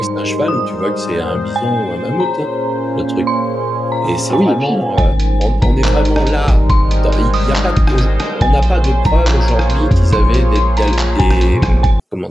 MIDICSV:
0, 0, Header, 1, 6, 480
1, 0, Start_track
1, 0, Tempo, 428571
1, 1740, Time_signature, 4, 2, 24, 8
1, 13438, End_track
2, 0, Start_track
2, 0, Title_t, "Synth bell"
2, 0, Program_c, 0, 98
2, 0, Note_on_c, 0, 84, 80
2, 498, Note_off_c, 0, 84, 0
2, 540, Note_on_c, 0, 87, 82
2, 1695, Note_off_c, 0, 87, 0
2, 1744, Note_on_c, 0, 80, 97
2, 2419, Note_off_c, 0, 80, 0
2, 2464, Note_on_c, 0, 82, 74
2, 3139, Note_off_c, 0, 82, 0
2, 3664, Note_on_c, 0, 84, 95
2, 4339, Note_off_c, 0, 84, 0
2, 4389, Note_on_c, 0, 82, 75
2, 4836, Note_off_c, 0, 82, 0
2, 4851, Note_on_c, 0, 80, 73
2, 5532, Note_off_c, 0, 80, 0
2, 5572, Note_on_c, 0, 80, 92
2, 6253, Note_off_c, 0, 80, 0
2, 6292, Note_on_c, 0, 82, 88
2, 6973, Note_off_c, 0, 82, 0
2, 7502, Note_on_c, 0, 84, 92
2, 8178, Note_off_c, 0, 84, 0
2, 8219, Note_on_c, 0, 87, 88
2, 9375, Note_off_c, 0, 87, 0
2, 9428, Note_on_c, 0, 80, 103
2, 10101, Note_off_c, 0, 80, 0
2, 10145, Note_on_c, 0, 82, 79
2, 10820, Note_off_c, 0, 82, 0
2, 11345, Note_on_c, 0, 84, 98
2, 12020, Note_off_c, 0, 84, 0
2, 12067, Note_on_c, 0, 82, 85
2, 12515, Note_off_c, 0, 82, 0
2, 12532, Note_on_c, 0, 80, 84
2, 13212, Note_off_c, 0, 80, 0
2, 13252, Note_on_c, 0, 80, 97
2, 13438, Note_off_c, 0, 80, 0
2, 13438, End_track
3, 0, Start_track
3, 0, Title_t, "Analog synth pad"
3, 0, Program_c, 1, 89
3, 0, Note_on_c, 1, 44, 77
3, 0, Note_on_c, 1, 55, 71
3, 0, Note_on_c, 1, 56, 69
3, 0, Note_on_c, 1, 70, 69
3, 0, Note_on_c, 1, 72, 84
3, 1701, Note_off_c, 1, 44, 0
3, 1701, Note_off_c, 1, 55, 0
3, 1701, Note_off_c, 1, 56, 0
3, 1701, Note_off_c, 1, 70, 0
3, 1742, Note_on_c, 1, 68, 71
3, 1743, Note_on_c, 1, 46, 77
3, 1743, Note_on_c, 1, 58, 67
3, 1744, Note_on_c, 1, 61, 70
3, 5536, Note_off_c, 1, 72, 0
3, 5543, Note_off_c, 1, 46, 0
3, 5543, Note_off_c, 1, 58, 0
3, 5543, Note_off_c, 1, 68, 0
3, 5544, Note_off_c, 1, 61, 0
3, 5582, Note_on_c, 1, 56, 81
3, 5583, Note_on_c, 1, 55, 75
3, 5583, Note_on_c, 1, 72, 88
3, 5584, Note_on_c, 1, 63, 74
3, 5584, Note_on_c, 1, 70, 75
3, 9383, Note_off_c, 1, 55, 0
3, 9383, Note_off_c, 1, 56, 0
3, 9384, Note_off_c, 1, 63, 0
3, 9384, Note_off_c, 1, 70, 0
3, 9419, Note_on_c, 1, 58, 81
3, 9420, Note_on_c, 1, 65, 71
3, 9420, Note_on_c, 1, 68, 75
3, 9422, Note_on_c, 1, 73, 90
3, 13221, Note_off_c, 1, 58, 0
3, 13222, Note_off_c, 1, 65, 0
3, 13222, Note_off_c, 1, 68, 0
3, 13223, Note_off_c, 1, 73, 0
3, 13260, Note_on_c, 1, 70, 75
3, 13261, Note_on_c, 1, 55, 75
3, 13261, Note_on_c, 1, 56, 81
3, 13261, Note_on_c, 1, 63, 77
3, 13438, Note_off_c, 1, 55, 0
3, 13438, Note_off_c, 1, 56, 0
3, 13438, Note_off_c, 1, 63, 0
3, 13438, Note_off_c, 1, 70, 0
3, 13438, Note_off_c, 1, 72, 0
3, 13438, End_track
4, 0, Start_track
4, 0, Title_t, "808-style bass"
4, 0, Program_c, 2, 38
4, 5580, Note_on_c, 2, 32, 116
4, 6271, Note_off_c, 2, 32, 0
4, 6299, Note_on_c, 2, 32, 114
4, 7221, Note_off_c, 2, 32, 0
4, 7258, Note_on_c, 2, 32, 110
4, 7489, Note_off_c, 2, 32, 0
4, 7500, Note_on_c, 2, 32, 115
4, 8655, Note_off_c, 2, 32, 0
4, 8701, Note_on_c, 2, 32, 108
4, 9161, Note_off_c, 2, 32, 0
4, 9421, Note_on_c, 2, 34, 111
4, 10112, Note_off_c, 2, 34, 0
4, 10140, Note_on_c, 2, 34, 108
4, 11062, Note_off_c, 2, 34, 0
4, 11098, Note_on_c, 2, 41, 107
4, 11330, Note_off_c, 2, 41, 0
4, 11341, Note_on_c, 2, 34, 116
4, 12496, Note_off_c, 2, 34, 0
4, 12543, Note_on_c, 2, 34, 114
4, 12900, Note_on_c, 2, 49, 98
4, 12917, Note_off_c, 2, 34, 0
4, 13012, Note_off_c, 2, 49, 0
4, 13018, Note_on_c, 2, 34, 108
4, 13250, Note_off_c, 2, 34, 0
4, 13261, Note_on_c, 2, 32, 116
4, 13438, Note_off_c, 2, 32, 0
4, 13438, End_track
5, 0, Start_track
5, 0, Title_t, "Downlifter"
5, 0, Program_c, 3, 103
5, 0, Note_on_c, 3, 60, 77
5, 1741, Note_off_c, 3, 60, 0
5, 13438, End_track
6, 0, Start_track
6, 0, Title_t, "Drums"
6, 5580, Note_on_c, 9, 36, 113
6, 5580, Note_on_c, 9, 42, 76
6, 5692, Note_off_c, 9, 36, 0
6, 5692, Note_off_c, 9, 42, 0
6, 5819, Note_on_c, 9, 42, 80
6, 5931, Note_off_c, 9, 42, 0
6, 6060, Note_on_c, 9, 42, 82
6, 6172, Note_off_c, 9, 42, 0
6, 6297, Note_on_c, 9, 42, 70
6, 6300, Note_on_c, 9, 36, 96
6, 6409, Note_off_c, 9, 42, 0
6, 6412, Note_off_c, 9, 36, 0
6, 6540, Note_on_c, 9, 42, 89
6, 6543, Note_on_c, 9, 39, 119
6, 6652, Note_off_c, 9, 42, 0
6, 6655, Note_off_c, 9, 39, 0
6, 6778, Note_on_c, 9, 42, 69
6, 6890, Note_off_c, 9, 42, 0
6, 6900, Note_on_c, 9, 37, 90
6, 7012, Note_off_c, 9, 37, 0
6, 7019, Note_on_c, 9, 42, 93
6, 7131, Note_off_c, 9, 42, 0
6, 7257, Note_on_c, 9, 36, 102
6, 7261, Note_on_c, 9, 42, 79
6, 7369, Note_off_c, 9, 36, 0
6, 7373, Note_off_c, 9, 42, 0
6, 7499, Note_on_c, 9, 36, 118
6, 7499, Note_on_c, 9, 42, 77
6, 7611, Note_off_c, 9, 36, 0
6, 7611, Note_off_c, 9, 42, 0
6, 7739, Note_on_c, 9, 42, 80
6, 7851, Note_off_c, 9, 42, 0
6, 7980, Note_on_c, 9, 42, 78
6, 8092, Note_off_c, 9, 42, 0
6, 8216, Note_on_c, 9, 46, 56
6, 8328, Note_off_c, 9, 46, 0
6, 8459, Note_on_c, 9, 42, 91
6, 8462, Note_on_c, 9, 39, 124
6, 8571, Note_off_c, 9, 42, 0
6, 8574, Note_off_c, 9, 39, 0
6, 8697, Note_on_c, 9, 42, 67
6, 8702, Note_on_c, 9, 36, 102
6, 8809, Note_off_c, 9, 42, 0
6, 8814, Note_off_c, 9, 36, 0
6, 8819, Note_on_c, 9, 37, 97
6, 8931, Note_off_c, 9, 37, 0
6, 8939, Note_on_c, 9, 42, 93
6, 9051, Note_off_c, 9, 42, 0
6, 9180, Note_on_c, 9, 42, 83
6, 9185, Note_on_c, 9, 37, 100
6, 9292, Note_off_c, 9, 42, 0
6, 9297, Note_off_c, 9, 37, 0
6, 9420, Note_on_c, 9, 36, 115
6, 9420, Note_on_c, 9, 42, 74
6, 9532, Note_off_c, 9, 36, 0
6, 9532, Note_off_c, 9, 42, 0
6, 9660, Note_on_c, 9, 42, 83
6, 9772, Note_off_c, 9, 42, 0
6, 9902, Note_on_c, 9, 42, 77
6, 10014, Note_off_c, 9, 42, 0
6, 10137, Note_on_c, 9, 42, 71
6, 10140, Note_on_c, 9, 36, 95
6, 10249, Note_off_c, 9, 42, 0
6, 10252, Note_off_c, 9, 36, 0
6, 10380, Note_on_c, 9, 42, 90
6, 10383, Note_on_c, 9, 39, 123
6, 10492, Note_off_c, 9, 42, 0
6, 10495, Note_off_c, 9, 39, 0
6, 10619, Note_on_c, 9, 42, 70
6, 10731, Note_off_c, 9, 42, 0
6, 10743, Note_on_c, 9, 37, 90
6, 10855, Note_off_c, 9, 37, 0
6, 10861, Note_on_c, 9, 42, 88
6, 10973, Note_off_c, 9, 42, 0
6, 11099, Note_on_c, 9, 36, 97
6, 11103, Note_on_c, 9, 42, 81
6, 11211, Note_off_c, 9, 36, 0
6, 11215, Note_off_c, 9, 42, 0
6, 11341, Note_on_c, 9, 36, 111
6, 11341, Note_on_c, 9, 42, 78
6, 11453, Note_off_c, 9, 36, 0
6, 11453, Note_off_c, 9, 42, 0
6, 11581, Note_on_c, 9, 42, 81
6, 11693, Note_off_c, 9, 42, 0
6, 11823, Note_on_c, 9, 42, 81
6, 11935, Note_off_c, 9, 42, 0
6, 12061, Note_on_c, 9, 42, 63
6, 12121, Note_off_c, 9, 42, 0
6, 12121, Note_on_c, 9, 42, 61
6, 12180, Note_off_c, 9, 42, 0
6, 12180, Note_on_c, 9, 42, 63
6, 12241, Note_off_c, 9, 42, 0
6, 12241, Note_on_c, 9, 42, 65
6, 12301, Note_off_c, 9, 42, 0
6, 12301, Note_on_c, 9, 42, 93
6, 12304, Note_on_c, 9, 39, 121
6, 12413, Note_off_c, 9, 42, 0
6, 12416, Note_off_c, 9, 39, 0
6, 12540, Note_on_c, 9, 42, 72
6, 12543, Note_on_c, 9, 36, 96
6, 12652, Note_off_c, 9, 42, 0
6, 12655, Note_off_c, 9, 36, 0
6, 12662, Note_on_c, 9, 37, 96
6, 12774, Note_off_c, 9, 37, 0
6, 12781, Note_on_c, 9, 42, 86
6, 12893, Note_off_c, 9, 42, 0
6, 13018, Note_on_c, 9, 36, 99
6, 13022, Note_on_c, 9, 42, 79
6, 13027, Note_on_c, 9, 37, 99
6, 13130, Note_off_c, 9, 36, 0
6, 13134, Note_off_c, 9, 42, 0
6, 13139, Note_off_c, 9, 37, 0
6, 13260, Note_on_c, 9, 42, 75
6, 13261, Note_on_c, 9, 36, 116
6, 13372, Note_off_c, 9, 42, 0
6, 13373, Note_off_c, 9, 36, 0
6, 13438, End_track
0, 0, End_of_file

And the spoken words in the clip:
que c'est un cheval ou tu vois que c'est un bison ou un mammouth, hein, le truc. Et c'est ah vraiment, euh, on, on, est vraiment là. Il y a pas, on n'a pas de preuve aujourd'hui qu'ils avaient des, des, comment